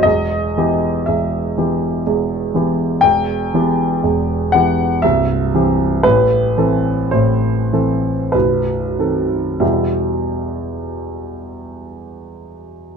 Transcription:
<<
  \new Staff \with { instrumentName = "Grand piano" } { \time 3/4 \key e \minor \tempo 4 = 58 dis''4 e''4. r8 | g''4. fis''8 e''4 | b'4 c''4 b'4 | <e, b, g b e' g' e''>2. | }
  \new Staff \with { instrumentName = "Grand piano" } { \clef bass \time 3/4 \key e \minor <e,, e,>8 <e b g'>8 <e,, e,>8 <e b g'>8 <e,, e,>8 <e b g'>8 | <e,, e,>8 <e b g'>8 <e,, e,>8 <e b g'>8 <c,, c,>8 <e c' g'>8 | <a,, a,>8 <e c' a'>8 <a,, a,>8 <e c' a'>8 <b,,, b,,>8 <dis c' a'>8 | r2. | }
>>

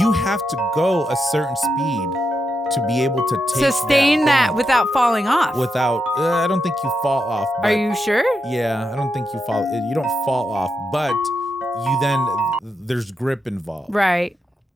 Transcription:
\new Staff \with { instrumentName = "Celesta" } { \time 3/4 \key des \major \tempo 4 = 114 << { des'''4 bes''4 aes''4 | bes''4 f''4 f''8 r8 | des'''4 c'''4 bes''4 | ees'''4 c'''4 bes''8 ees'''8 |
des'''4 bes''4 f''4 | aes''2 aes''4 | f''4 bes''4 aes''4 | des'''4. bes''8 des'''8 bes''16 c'''16 | } \\ { \tuplet 3/2 { bes'8 des''8 f''8 des''8 f''8 des''8 f''8 des''8 f''8 } | \tuplet 3/2 { des'8 des''8 bes'8~ bes'8 des''8 f''8 bes'8 des''8 bes'8 } | \tuplet 3/2 { ges'8 ees''8 des''8 ges''8 ees''8 ges''8 des''8 ees''8 des''8 } | \tuplet 3/2 { aes'8 c''8 ges''8 c''8 ges''8 c''8 ges''8 c''8 ges''8 } |
\tuplet 3/2 { bes'8 des''8 f''8 des''8 f''8 des''8~ des''8 des''8 f''8 } | \tuplet 3/2 { aes'8 des''8 f''8 des''8 f''8 des''8 aes'8 c''8 <c'' ees''>8 } | des'4 <des'' f''>2 | f'4 <des'' f''>2 | } >> }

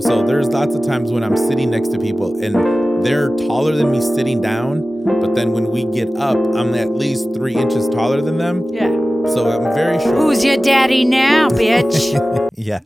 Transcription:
\new Staff \with { instrumentName = "Reed electric piano" } { \time 6/8 \key ees \lydian \tempo 4. = 48 << { r2. | r2. | \key f \dorian r2. | r2 <bes' ees''>16 <c'' f''>16 <d'' g''>16 <bes' ees''>16~ |
<bes' ees''>16 r4. r16 <aes' des''>8 <c'' f''>16 <aes' des''>16 | } \\ { <bes ees' f' g' d''>4. <bes ees' f' g' a'>4. | <bes d' f' a' bes' c''>4. <bes ees' f' ges' g' d''>4. | <g a e' f' g' c''>4. <a e' f' g' c''>4. | <bes ees' g' aes' c''>4. <bes ees' g' aes' bes'>4. |
<bes f' ges' aes' c'' des''>4. <bes f' ges' aes' des''>4. | } >> }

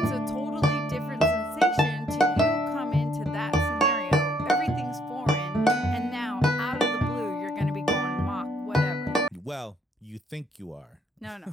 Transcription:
<<
  \new Staff \with { instrumentName = "Five-string banjo" } { \time 4/4 \key a \mixolydian \tempo 4 = 103 d''4 d''4 \tuplet 3/2 { e''4 fis''8 a''4 fis''8 } | e''2 d''8 cis''8 \tuplet 3/2 { d''4 fis''8~ } | fis''4 \tuplet 3/2 { d''4 fis''8~ } fis''4 \tuplet 3/2 { b'4 d''8~ } | d''4. d''4. \tuplet 3/2 { b'4 d''8 } | }
  \new Staff \with { instrumentName = "Steel-string acoustic guitar" } { \clef bass \time 4/4 \key a \mixolydian << { <a d'>4. d'2 d'8 | d'4. d'2 d'8 | d'4. a16 b4.~ b16 d'8 | d'4. b2 d'8 | } \\ { a,4 d4 e,4 d4 | a,4 d4 e,4 d4 | b,4 d4 fis,4 d4 | b,4 d4 fis,4 d4 | } >> }
>>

